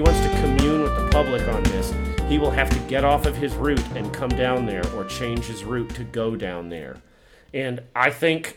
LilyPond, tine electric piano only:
\new Staff \with { instrumentName = "Tine electric piano" } { \time 4/4 \key g \minor \tempo 4 = 113 << { r1 | r4. f''8 g''4 a''8 bes''8 | r1 | r1 | } \\ { <g bes f' a'>16 r16 <g bes f' a'>4 r16 <g bes f' g'>8 r16 <g bes f' a'>8 r16 <g bes f' a'>8 r16 | <f d' ees' bes'>16 r16 <f d' ees' bes'>4 r16 <f d' ees' bes'>8 r16 <f d' ees' bes'>8 r16 <f d' ees' bes'>8 r16 | <g c' d' bes'>16 r16 <g c' d' f'>4 r16 <g c' d' bes'>8 r16 <g c' d' bes'>8 r16 <g c' d' bes'>16 <g ees' f' a'>8~ | <g ees' f' a'>16 r16 <g ees' f' a'>4 r16 <g ees' f' a'>8 r16 <g ees' f' a'>8 r16 <g ees' f' a'>8 r16 | } >> }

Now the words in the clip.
wants to commune with the public on this, he will have to get off of his route and come down there or change his route to go down there. And I think